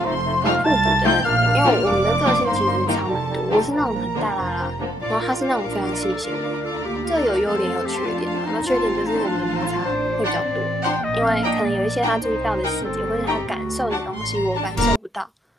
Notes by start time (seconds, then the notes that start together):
0.05 F1 F2 A3 D#4 C5 C6
0.26 A3 D#4
0.44 F3 A3 D#4 F4 F5 F6
0.64 C2 A3 D#4 A5 A6
0.85 A3 D#4
1.04 F3 A3 D#4 F4 G5 G6
1.25 A#1 A#2 A#3 D4 F5 F6
1.45 A#3 D4
1.65 F3 A#3 D4 F4
1.85 F1 F2 A#3 D4 D5 D6
2.06 A#3 D4
2.25 F3 A#3 D4 F4
2.45 G1 G2 A#3 D#4 C5 C6
2.66 A#3 D#4
2.87 D#3 A#3 D#4 G4 A#4 A#5
3.09 F1 F2 G3 D#4 A4 A5
3.30 G3 D#4
3.51 D#3 G3 C4 D#4 F4 G4 A4 A5
3.72 A#1 A#2 F3 D4 A#4 A#5
3.94 F3 D4
4.15 D3 F3 A#3 D4 F4 A#4
4.37 F1 F2 F3 D4 F4
4.59 F3 D4 G4
4.79 D3 F3 A#3 D4 A4
5.01 A#1 F4 D5 F5 D6
5.11 D4 D5 A#5
5.21 F4 A#4 F5 D6
5.31 D4 D5 A#5
5.41 F4 C5 F5 D6
5.52 D4 D5 A#5
5.62 A#1 D4 F4 A#4 F5 D6
5.72 D4 D5 A#5
5.82 F4 F5 D6
5.92 D4 D5 A#5
6.02 F4 A4 F5 D6
6.12 D4 D5 A#5
6.23 D2 D4 F4 A#4 F5 D6
6.33 D4 D5 A#5
6.43 F4 F5 D6
6.53 D4 D5 A#5
6.64 F4 A4 F5 D6
6.74 D4 D5 A#5
6.84 D2 A#3 F4 G4 F5 D6
6.94 D4 D5 A#5
7.04 F4 F5 D6
7.14 D4 A4 D5 A#5
7.25 F4 A#4 F5 D6
7.35 D4 D5 A#5
7.45 F2 A3 C4 A4 F5 A5
7.56 C4 A5 C6
7.65 A3 F5 A5
7.76 C4 A5 C6
7.86 A3 G4 F5 A5
7.96 C4 A5 C6
8.06 F2 A3 D4 F4 F5 A5
8.16 C4 A5 C6
8.26 A3 F5 A5
8.36 C4 A5 C6
8.45 A3 D#4 F5 A5
8.56 C4 A5 C6
8.66 A1 A3 C4 F4 F5 A5
8.76 C4 A5 C6
8.86 A3 F5 A5
8.96 C4 A5 C6
9.06 A3 D#4 F5 A5
9.16 C4 A5 C6
9.26 A1 A3 D4 F4 F5 A5
9.36 C4 A5 C6
9.45 A3 F5 A5
9.55 C4 D#4 A5 C6
9.65 A3 F4 F5 A5
9.75 C4 A5 C6
9.85 A1 D4 C5
10.24 D4 D5 F#5 C6
10.45 A1 C4
10.83 D4 F#5 G5 C6
11.04 A#1 A#3 D#5
11.24 F5
11.43 D4 D#5 G5 A#5
11.64 A#1 D5
12.03 D4 G5 A#5
12.23 C2 D#4 C5
12.64 D#4 A#4 G5 A#5
12.84 G1 C4 A4
13.26 D#4 G4 G5 A#5
13.49 D2 A3 F#4
13.91 D4 F#5 A5
14.12 A1 C6
14.34 A#5
14.55 D4 A5
14.76 G1 G2 D3 G3 A#3 D4 A#4 A#5 D6, concert bass drum, crash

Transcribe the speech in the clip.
很互补的那种人，因为我们的个性其实差蛮多。我是那种很大啦啦，然后他是那种非常细心的，这有优点有缺点了。那缺点就是我们的摩擦会比较多，因为可能有一些他注意到的细节，或者他感受的东西我感受不到，